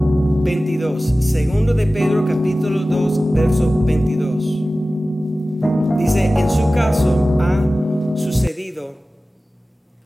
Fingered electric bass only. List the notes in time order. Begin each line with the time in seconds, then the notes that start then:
Already playing: C#2
1.08 B1
1.53 G#1
3.35 B1
3.80 A#1
6.07 G#1
6.53 D2
6.98 C#2
8.35 B1